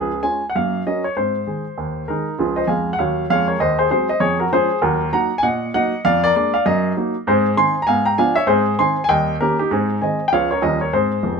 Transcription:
Already playing: C#2 F3 G#4
0.22 G#3 C#4 F4 G#5
0.50 F#5
0.56 F#2 A#3 F5
0.87 F#3 C#4 A#4 D#5
1.04 C#5
1.17 G#2 C4 C5
1.47 D#3 G#3 G#4
1.78 D#2
2.08 D#3 G#3 D#4 G#4 A#4
2.39 C#2 F3 F4 G#4
2.56 C5 D#5
2.67 F2 G#3 F5 G#5
2.93 F#5
2.99 D#2 F#3 C#5 F5
3.30 F2 G#3 C#5 F5
3.48 A#4 C#5
3.60 D#2 C5 D#5
3.79 G#4 C5
3.91 F#3 G#3 C4 G#4 C5
4.09 C5 D#5
4.20 F2 G#4 C#5
4.39 F#4 A#4
4.53 F3 G#3 C#4 G#4 C5
4.82 D#2 F#3 F#4 A#4
5.12 F#3 A#3 D#4 F#5 A#5
5.38 G#5
5.43 A#2 D#5 F#5
5.74 F#3 A#3 D#4 D#5 F#5
6.05 F2 D5 F5
6.24 A#4 D5
6.36 G#3 A#3 D4 A#4 D5
6.54 D5 F5
6.66 F#2 A#4 D#5
6.97 F#3 A#3 D#4
7.27 G#2 C4 G#4 C5
7.57 D#3 C4 D#4 G#5 C6
7.82 A#5
7.87 G#2 B3 F5 G#5
8.05 G5 A#5
8.18 F3 B3 D4 F5 G#5
8.36 C#5 E5
8.47 G#2 C4 G#4 C5
8.79 D#3 C4 D#4 G#5 C6
9.04 G#5
9.09 D#2 G3 D#5 G5
9.40 D#3 A#3 C#4 G4 A#4
9.59 D#4 G4
9.71 G#2 C4 D#4 G#4
10.02 D#3 G#3 C4 D#5 G#5
10.28 G5
10.33 C#2 F3 G#3 C#4 C#5 F5
10.51 A#4 C#5
10.62 D#2 F3 G3 C#4 A#4 D#5
10.81 A#4 C#5
10.93 G#2 C4 G#4 C5
11.23 F1 F2

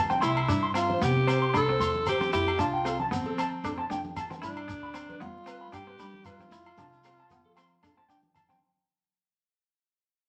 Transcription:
Already playing: C#2
0.10 C4 G5, high conga, shekere
0.21 C2 E4 C6, shekere
0.37 low agogo
0.48 G2 D4, shekere
0.63 C6
0.74 C4 F4, low agogo, shekere
0.89 C5, high conga
1.01 C3 B3 G4, low conga, shekere
1.27 C4 C5, low agogo, shekere
1.42 C6
1.54 C2 D4 A4 B5, low agogo, shekere
1.68 C4 C5
1.80 E2 C6, shekere
1.95 high conga
2.06 G4 C5, low conga, low agogo, shekere
2.21 C4, high conga, shekere
2.33 F2 E4 G4, shekere
2.48 low agogo
2.59 C2 D4 F4 A5, shekere
2.73 G5
2.85 C4 F4 A4, low agogo, shekere
3.00 A5, high conga
3.11 F3 B3 C4, low conga, shekere
3.26 A4
3.38 C4 A5, low agogo, shekere
3.64 F2 D4 A4, low agogo, shekere
3.78 C4 A5
3.90 F2 D4 G5, shekere
4.05 high conga
4.16 A5, low conga, low agogo, shekere
4.30 C4, muted clean electric guitar stroke, high conga, shekere
4.42 G2 D4 E4 B5, shekere
4.57 low agogo
4.68 D2 D4, shekere
4.83 B5
4.94 C4, low agogo, shekere
5.09 B4, high conga
5.20 G3 B3 F4, low conga
5.46 C4 B4, low agogo, shekere
5.61 B5
5.72 G2 D4 G4 G5, low agogo, shekere
5.87 C4 B4
5.99 G3 D4 B5, shekere
6.14 high conga
6.25 F4 B4, low conga, low agogo, shekere
6.39 C4, high conga, shekere
6.51 F2 E4, shekere
6.66 low agogo
6.77 C2 D4 A5, high conga, low conga, shekere
6.92 shekere
7.04 C4, muted clean electric guitar stroke, low agogo, shekere
7.19 A5
7.30 F3 B3, low conga, shekere
7.46 A4
7.57 C4 C6, low agogo, shekere
7.83 F2 D4 A4, low agogo, shekere
7.97 C4 A5
8.08 F3 D4 G5, shekere
8.23 high conga
8.34 A5, low conga, low agogo, shekere
8.49 C4 G5, high conga, shekere

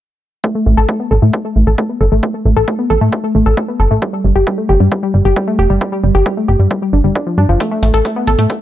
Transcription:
0.44 A3, kick
0.55 A3
0.66 A1 A3
0.77 A1 A4
0.89 A3, kick
1.00 B3
1.11 A1 A4
1.22 A2 A3
1.33 A3, kick
1.45 A3
1.56 A1 A3
1.67 A1 A4
1.78 A3, kick
1.89 B3
2.01 G1 A4
2.12 A1 A3
2.23 A3, kick
2.34 A3
2.45 A1 A3
2.56 A1 A4
2.68 A3, kick
2.79 B3
2.90 A1 A4
3.01 A2 A3
3.12 A3, kick
3.24 A3
3.35 A1 A3
3.46 A1 A4
3.57 A3, kick
3.68 B3
3.80 G1 A4
3.91 A1 A3
4.02 G3, kick
4.13 G3
4.24 G1 G3
4.36 G1 G4
4.47 G3, kick
4.58 A3
4.69 G1 G4
4.80 G2 G3
4.92 G3, kick
5.03 G3
5.14 G1 G3
5.25 G1 G4
5.36 G3, kick
5.47 A3
5.59 F1 G4
5.70 G1 G3
5.81 G3, kick
5.92 G3
6.04 G1 G3
6.15 G1 G4
6.26 G3, kick
6.37 A3
6.48 G1 G4
6.59 G2 G3
6.71 G3, kick
6.82 G3
6.93 G1 D4
7.04 G1 G3
7.15 D4, kick
7.27 F3
7.38 G2 D4
7.49 G1 F3
7.60 A3, kick, closed hi-hat
7.71 A3
7.83 A1 A3, closed hi-hat
7.94 A1 A4, closed hi-hat
8.05 A3, kick, closed hi-hat
8.16 B3
8.27 A1 A4, closed hi-hat
8.39 A2 A3, closed hi-hat
8.50 A3, kick, closed hi-hat

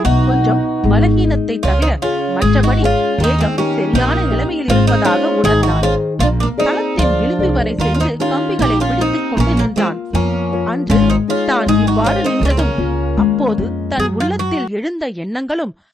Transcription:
0.04 B1 B3 D#4 F#4
0.44 B3
0.84 G#1 G#3
1.24 D#4
1.63 C#2 C#3 C#4 F4
1.82 C4 D#4
2.02 C#4 F4 G#4
2.42 G#1 G#3 F4 G#4
2.63 D#4 F#4
2.81 C#4 F4 G#4
3.18 D#2 D#3 A#3
3.24 D#4
3.38 G#3 C4
3.57 A#3 C#4 D#4 G4
3.93 A#1 A#3 D#4
4.30 C#4 D#4 G4
4.68 G#1 G#3 C4 F4
4.87 C4 D#4
5.05 C#4 D#4 F4 G#4 C5
5.44 G#1 D#3 D#4 G#4
5.63 D#4 F#4
5.82 C#4 D#4 F4 G#4 C5
6.19 A#1 A#3 D4 F4
6.40 A#3 D4
6.58 C4 D#4 G#4 A#4 D5
6.98 D2 F3 D4 F4
7.39 C2 G#4 A#4 D5
7.58 D2
7.78 D#2 D#3 A#3 F4
7.94 C#4 F4
8.00 C4 D#4
8.20 C#4 D#4 F4 G4 A#4
8.59 A#1 A#3 D#4 G4
8.80 C#4 F4
8.99 C4 D#4 G4 A#4
9.37 A#1 A#3 C#4
9.57 F#3 A#3
9.76 G#3 C4 F4 A#4 F5
10.13 F2 F3 A#3 C#4
10.52 F4 A#4 C#5
10.90 G#1 G#3 C#4 F4
11.10 C4 D#4
11.28 C#4 D#4 F4 G#4 C#5
11.66 G#1 G#3 D#4 G#4
11.87 D#4 F#4
12.03 C#4 F4 G#4 A#4 C5
12.24 C4 D#4
12.39 C#2 C#3 A#3
12.45 G#3 C#4
12.50 C4
12.57 A#3 C#4
12.78 C#2 A#3 C#4 F4
13.17 D#2 G#3
13.58 F2 A#3 C#4 F4
13.98 F#2 F#3 G#4
14.20 F4
14.39 F#3 F#4

